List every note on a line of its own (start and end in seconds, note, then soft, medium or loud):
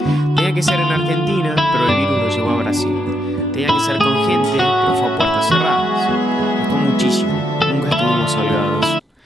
0.00 0.11 G#3 soft
0.00 0.11 B3 soft
0.00 0.11 F#4 medium
0.05 1.86 D3 medium
0.35 0.94 F3 soft
0.35 0.46 A4 medium
0.65 1.25 A3 soft
0.65 1.53 F4 medium
0.95 1.92 F3 soft
1.26 1.92 A3 soft
1.56 1.92 E4 soft
1.56 1.88 E4 medium
1.86 3.67 G2 medium
1.86 3.35 D4 medium
2.16 2.76 F#3 soft
2.46 3.05 B3 soft
2.77 3.74 F#3 soft
3.07 3.74 B3 soft
3.38 3.74 D4 soft
3.68 5.49 A2 medium
3.68 5.48 A3 medium
3.68 5.48 C#4 medium
3.68 3.97 E4 medium
3.68 9.00 E5 medium
3.98 4.57 A3 soft
3.98 4.59 G#4 medium
4.28 4.44 B3 soft
4.44 4.86 C#4 soft
4.58 5.55 A3 soft
4.58 5.16 F#4 medium
4.88 5.55 C#4 soft
5.19 6.99 E4 soft
5.19 5.48 E4 medium
5.49 7.28 E3 medium
5.49 7.28 F#3 medium
5.49 7.28 G#3 medium
5.49 7.28 B3 medium
5.49 6.14 F#4 medium
5.49 7.28 G#4 medium
5.78 6.38 G#3 soft
6.08 6.68 B3 soft
6.39 7.36 G#3 soft
6.69 7.36 B3 soft
6.99 7.36 F#4 soft
7.28 9.00 D3 medium
7.28 9.00 F3 medium
7.28 9.00 A3 medium
7.28 9.00 D4 medium
7.28 9.00 A4 medium
7.59 8.19 F3 soft
7.59 7.70 A4 medium
7.90 8.49 A3 soft
7.90 8.82 F4 medium
8.21 9.00 F3 soft
8.50 9.00 A3 soft
8.80 9.00 E4 soft
8.80 9.00 E4 medium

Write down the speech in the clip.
Tenía que ser en Argentina, pero el virus lo llevó a Brasil. Tenía que ser con gente, pero fue a puertas cerradas. Costó muchísimo, nunca estuvimos holgados.